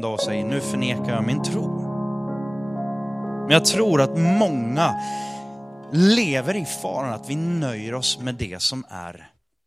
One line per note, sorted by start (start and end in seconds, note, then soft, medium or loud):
0.00 0.19 F3 soft
0.00 0.20 G#3 soft
0.00 0.19 C#4 soft
0.00 0.26 C5 soft
0.00 0.19 C#5 soft
0.00 0.26 D#5 soft
0.19 3.73 C#2 soft
0.19 3.70 C#5 soft
0.59 4.10 G#2 soft
0.98 4.49 C#3 soft
1.40 4.90 F3 soft
1.84 5.35 G#3 soft
2.28 5.79 C#4 soft
2.76 6.26 F4 soft
3.24 6.75 G#4 soft
3.74 7.24 C#5 soft
4.25 7.55 F5 soft
4.78 7.55 G#5 soft